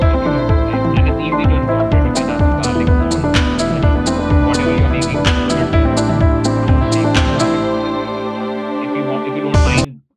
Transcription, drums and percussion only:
0.02 kick loud
0.25 mid tom medium
0.49 kick medium
0.84 mid tom medium
0.97 kick loud
1.44 kick loud
1.44 mid tom medium
1.92 kick loud
1.92 mid tom medium
2.16 shaker medium
2.39 kick medium
2.51 mid tom medium
2.63 shaker medium
2.87 kick loud
3.11 mid tom medium
3.11 shaker medium
3.35 kick medium
3.35 clap medium
3.59 shaker medium
3.71 mid tom medium
3.83 kick loud
4.06 shaker medium
4.30 kick medium
4.30 mid tom medium
4.54 shaker medium
4.78 kick loud
4.90 mid tom medium
5.02 shaker medium
5.25 kick medium
5.25 clap medium
5.50 mid tom medium
5.50 shaker medium
5.73 kick loud
5.97 shaker medium
6.09 mid tom medium
6.21 kick medium
6.45 shaker medium
6.68 kick loud
6.68 mid tom medium
6.92 shaker medium
7.16 kick medium
7.16 clap medium
7.27 mid tom medium
7.40 shaker medium
9.54 kick loud
9.54 crash loud
9.66 mid tom medium
9.78 shaker medium

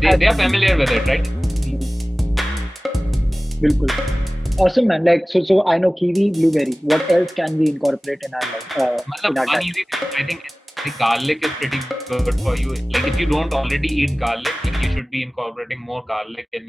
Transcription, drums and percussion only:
0.11 kick loud
0.11 closed hi-hat medium
0.30 open hi-hat medium
0.49 closed hi-hat medium
0.68 kick loud
0.68 closed hi-hat medium
0.87 clap loud
0.87 closed hi-hat medium
0.96 cross-stick loud
1.06 kick loud
1.06 closed hi-hat medium
1.25 closed hi-hat medium
1.44 kick medium
1.44 closed hi-hat medium
1.50 closed hi-hat medium
1.56 closed hi-hat medium
1.62 closed hi-hat medium
1.81 open hi-hat medium
2.00 closed hi-hat medium
2.19 kick loud
2.19 closed hi-hat medium
2.38 clap loud
2.38 closed hi-hat medium
2.57 closed hi-hat medium
2.76 closed hi-hat medium
2.85 cross-stick medium
2.95 kick medium
2.95 closed hi-hat medium
3.13 kick loud
3.13 closed hi-hat medium
3.32 open hi-hat medium
3.51 closed hi-hat medium
3.70 kick loud
3.70 closed hi-hat medium
3.89 clap loud
3.89 closed hi-hat medium
3.98 cross-stick loud
4.08 kick loud
4.08 closed hi-hat medium
4.27 closed hi-hat medium
4.46 kick medium
4.46 closed hi-hat medium
4.52 closed hi-hat medium
4.58 closed hi-hat medium
6.15 closed hi-hat medium
6.34 open hi-hat medium
6.53 closed hi-hat medium
6.59 closed hi-hat medium
6.66 closed hi-hat soft
6.72 closed hi-hat medium
6.91 clap loud
6.91 closed hi-hat medium
7.00 cross-stick loud
7.10 closed hi-hat medium
7.29 closed hi-hat medium
7.47 closed hi-hat medium
7.66 closed hi-hat medium
7.85 closed hi-hat medium
8.04 closed hi-hat medium
8.23 closed hi-hat medium
8.42 clap loud
8.42 closed hi-hat medium
8.61 closed hi-hat medium
8.70 clap medium
8.80 closed hi-hat medium
8.98 closed hi-hat medium
9.17 closed hi-hat medium
9.36 open hi-hat medium
9.55 closed hi-hat medium
9.61 closed hi-hat medium
9.68 closed hi-hat soft
9.74 closed hi-hat medium
9.93 clap loud
9.93 closed hi-hat medium
10.02 cross-stick loud
10.11 closed hi-hat medium
10.30 closed hi-hat medium
10.49 closed hi-hat medium
10.68 closed hi-hat medium
10.78 clap medium
10.87 open hi-hat medium
11.06 closed hi-hat soft
11.11 closed hi-hat medium
11.15 closed hi-hat medium
11.20 closed hi-hat medium
11.25 closed hi-hat medium
11.44 clap loud
11.44 closed hi-hat medium
11.62 closed hi-hat medium
11.72 clap medium
11.81 closed hi-hat medium
11.91 cross-stick medium
12.00 closed hi-hat soft
12.07 closed hi-hat medium
12.13 closed hi-hat medium
12.19 kick loud
12.19 closed hi-hat medium
12.25 closed hi-hat medium
12.32 closed hi-hat medium
12.38 open hi-hat medium
12.47 kick loud
12.57 closed hi-hat medium
12.63 closed hi-hat medium
12.69 closed hi-hat soft
12.76 closed hi-hat medium
12.95 clap loud
12.95 closed hi-hat medium
13.04 cross-stick loud
13.13 kick loud
13.13 closed hi-hat medium
13.32 closed hi-hat medium
13.51 closed hi-hat medium
13.70 closed hi-hat medium
13.89 closed hi-hat medium
14.08 closed hi-hat medium
14.27 closed hi-hat medium
14.46 clap loud
14.46 closed hi-hat medium
14.64 kick loud
14.64 closed hi-hat medium
14.74 clap medium
14.83 kick medium
14.83 closed hi-hat medium

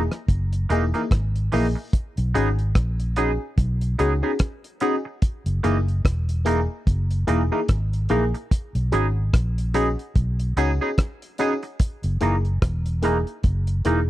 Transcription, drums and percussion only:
0.12 cross-stick medium
0.12 closed hi-hat soft
0.28 kick loud
0.28 closed hi-hat medium
0.53 closed hi-hat medium
0.70 closed hi-hat medium
0.94 closed hi-hat soft
1.11 kick loud
1.11 cross-stick loud
1.11 closed hi-hat medium
1.36 closed hi-hat soft
1.52 open hi-hat medium
1.93 kick loud
1.93 closed hi-hat loud
2.17 closed hi-hat medium
2.35 closed hi-hat medium
2.59 closed hi-hat soft
2.75 kick loud
2.75 cross-stick loud
2.75 closed hi-hat medium
3.00 closed hi-hat medium
3.16 closed hi-hat medium
3.58 kick loud
3.58 closed hi-hat medium
3.81 closed hi-hat medium
3.99 closed hi-hat medium
4.39 kick loud
4.39 cross-stick loud
4.39 closed hi-hat medium
4.64 closed hi-hat soft
4.80 closed hi-hat medium
5.22 kick loud
5.22 closed hi-hat medium
5.46 closed hi-hat medium
5.64 closed hi-hat medium
5.88 closed hi-hat soft
6.05 kick loud
6.05 cross-stick loud
6.05 closed hi-hat medium
6.29 closed hi-hat medium
6.46 closed hi-hat medium
6.87 kick loud
6.87 closed hi-hat medium
7.11 closed hi-hat medium
7.28 closed hi-hat medium
7.68 kick loud
7.68 cross-stick loud
7.68 closed hi-hat medium
7.93 closed hi-hat soft
8.09 closed hi-hat medium
8.35 closed hi-hat soft
8.51 kick loud
8.51 closed hi-hat loud
8.75 closed hi-hat medium
8.92 closed hi-hat medium
9.33 kick loud
9.33 cross-stick loud
9.33 closed hi-hat medium
9.58 closed hi-hat medium
9.74 closed hi-hat medium
9.99 closed hi-hat soft
10.16 kick loud
10.16 closed hi-hat medium
10.40 closed hi-hat medium
10.57 closed hi-hat medium
10.98 kick loud
10.98 cross-stick loud
10.98 closed hi-hat medium
11.22 closed hi-hat soft
11.38 closed hi-hat medium
11.63 closed hi-hat soft
11.80 kick loud
11.80 closed hi-hat loud
12.03 closed hi-hat medium
12.21 closed hi-hat medium
12.45 closed hi-hat soft
12.62 kick loud
12.62 cross-stick loud
12.62 closed hi-hat medium
12.86 closed hi-hat medium
13.03 closed hi-hat medium
13.27 closed hi-hat soft
13.44 kick loud
13.44 closed hi-hat medium
13.67 closed hi-hat soft
13.85 closed hi-hat medium

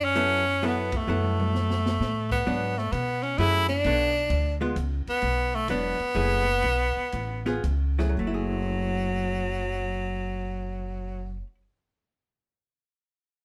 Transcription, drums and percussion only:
0.15 closed hi-hat medium
0.62 open hi-hat soft
0.92 kick medium
0.92 ride medium
1.24 high tom medium
1.40 high tom medium
1.55 snare medium
1.70 snare medium
1.86 snare medium
2.01 snare medium
2.31 kick medium
2.31 crash medium
2.78 snare soft
2.92 hi-hat pedal medium
2.92 ride medium
3.23 ride soft
3.38 ride medium
3.70 snare soft
3.84 ride medium
4.30 ride medium
4.76 hi-hat pedal medium
4.76 ride medium
5.07 ride soft
5.22 ride medium
5.68 hi-hat pedal soft
5.68 ride medium
6.00 ride soft
6.15 ride soft
6.62 ride medium
7.12 hi-hat pedal soft
7.12 ride medium
7.46 snare soft
7.46 ride soft
7.64 hi-hat pedal medium
7.64 ride medium
7.99 snare medium

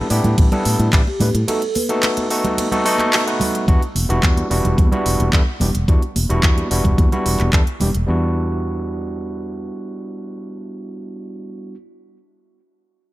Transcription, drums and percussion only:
0.10 open hi-hat loud
0.10 muted conga medium
0.10 cabasa loud
0.24 closed hi-hat soft
0.24 low conga medium
0.24 cabasa medium
0.38 kick loud
0.38 closed hi-hat medium
0.38 ride medium
0.38 high conga medium
0.38 cabasa soft
0.52 closed hi-hat soft
0.52 muted conga medium
0.52 low conga medium
0.65 open hi-hat loud
0.65 cabasa medium
0.79 closed hi-hat soft
0.79 high conga medium
0.79 cabasa medium
0.93 kick loud
0.93 clap loud
0.93 closed hi-hat medium
0.93 ride medium
0.93 cabasa soft
1.07 muted conga medium
1.20 open hi-hat loud
1.20 high conga medium
1.20 low conga loud
1.20 cabasa medium
1.35 closed hi-hat medium
1.35 cabasa medium
1.48 closed hi-hat medium
1.48 ride medium
1.48 muted conga medium
1.48 cabasa soft
1.62 closed hi-hat soft
1.75 open hi-hat loud
1.75 high conga medium
1.75 cabasa loud
1.89 closed hi-hat soft
1.89 cabasa medium
2.02 clap loud
2.02 closed hi-hat medium
2.02 ride medium
2.02 muted conga medium
2.02 cabasa soft
2.17 closed hi-hat medium
2.17 high conga medium
2.30 open hi-hat loud
2.30 cabasa medium
2.44 closed hi-hat soft
2.44 muted conga medium
2.44 low conga medium
2.44 cabasa medium
2.58 closed hi-hat medium
2.58 ride medium
2.58 high conga medium
2.58 cabasa soft
2.72 closed hi-hat soft
2.72 low conga medium
2.85 open hi-hat loud
2.85 cabasa medium
2.98 clap soft
2.98 closed hi-hat soft
2.98 muted conga medium
2.98 high conga medium
2.98 cabasa medium
3.13 clap loud
3.13 open hi-hat medium
3.13 ride medium
3.13 cabasa soft
3.28 closed hi-hat soft
3.40 open hi-hat loud
3.40 muted conga medium
3.40 high conga medium
3.40 low conga loud
3.40 cabasa loud
3.55 closed hi-hat medium
3.55 cabasa medium
3.68 kick loud
3.68 closed hi-hat medium
3.82 closed hi-hat soft
3.95 open hi-hat loud
3.95 high conga medium
4.10 closed hi-hat soft
4.23 kick loud
4.23 clap loud
4.23 closed hi-hat medium
4.37 closed hi-hat medium
4.37 high conga medium
4.51 open hi-hat loud
4.65 closed hi-hat soft
4.65 low conga medium
4.78 kick loud
4.78 closed hi-hat medium
4.78 high conga medium
4.92 closed hi-hat soft
4.92 low conga medium
5.06 open hi-hat loud
5.20 closed hi-hat soft
5.20 high conga medium
5.33 kick loud
5.33 clap loud
5.33 closed hi-hat medium
5.60 open hi-hat loud
5.60 high conga medium
5.60 low conga medium
5.75 closed hi-hat medium
5.88 kick loud
5.88 closed hi-hat medium
6.02 closed hi-hat soft
6.16 open hi-hat loud
6.16 high conga medium
6.30 closed hi-hat soft
6.43 kick loud
6.43 clap loud
6.43 closed hi-hat medium
6.57 closed hi-hat soft
6.57 high conga medium
6.71 open hi-hat loud
6.84 kick medium
6.84 closed hi-hat soft
6.84 low conga medium
6.98 kick loud
6.98 closed hi-hat medium
6.98 high conga medium
7.12 closed hi-hat soft
7.12 low conga medium
7.26 open hi-hat loud
7.40 clap soft
7.40 closed hi-hat soft
7.40 high conga medium
7.53 kick loud
7.53 clap loud
7.53 closed hi-hat medium
7.67 closed hi-hat soft
7.80 open hi-hat loud
7.80 high conga medium
7.80 low conga medium
7.95 closed hi-hat soft

